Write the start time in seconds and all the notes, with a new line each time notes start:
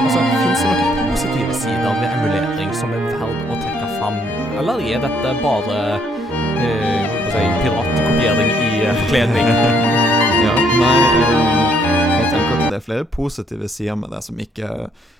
Already playing: C4 A#4
0.06 A#2 F5
0.32 G5
0.57 F2 D4 G#5
0.83 A#5
0.97 G5
1.08 C3 D#4 F5
1.49 D#5
1.62 A#2 D#4 A#4 G5
2.16 D#3 D4
2.43 D#4
2.69 A#2 F4
2.96 G#4
3.21 D#2 D#3 G4 A#4
3.35 G3
3.47 A#3 G5
3.61 D#4
3.73 A#3 F5
3.88 G3
4.00 D#3
4.13 G3
4.24 D#2 G#3 G#4 D#5
4.38 C4
4.51 D#4 C5
4.65 F4
4.76 D2 G#3 D5
4.90 A#3
5.02 D4
5.14 F4
5.27 D4
5.39 A#3
5.52 G#3
5.65 A#3
5.78 D4
5.91 F4
6.04 D4
6.17 A#3
6.30 D#2 D#3 G4 A#4
6.43 G3
6.55 A#3 G#5
6.69 D#4
6.80 A#3 G5
6.93 G3
7.05 D#3 D#5
7.19 G3
7.30 F2 D3 G#4 F5
7.44 F3
7.55 G#3 D5
7.69 D4
7.81 D#2 D#3 G4 D#5
7.94 G3
8.08 A#3
8.20 D#4
8.33 A#3
8.45 G3
8.58 D#3
8.70 G3
8.83 A#3
8.95 D#4
9.08 A#3
9.20 G3
9.32 A#2 D4 A#4 F5
9.57 G#4
9.82 D4 G4 A#5
10.21 C6
10.31 D2 F4 A#5
10.57 A#5
10.70 C6
10.82 D#2 G4 A#5
11.21 G#5
11.31 D#4 A#4 G5
11.72 A#5
11.82 F2 D4 F4 G#5
12.09 G5
12.22 G#5
12.33 D#2 D#4 G4 A#4
12.59 D4 G5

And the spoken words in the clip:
Altså, Fins det noen positive sider ved emulering som er verd å trekke fram, eller er dette bare Uh, holdt på å si, piratkopiering i uh, forkledning? Ja, nei um, Jeg tenker at det er flere positive sider med det som ikke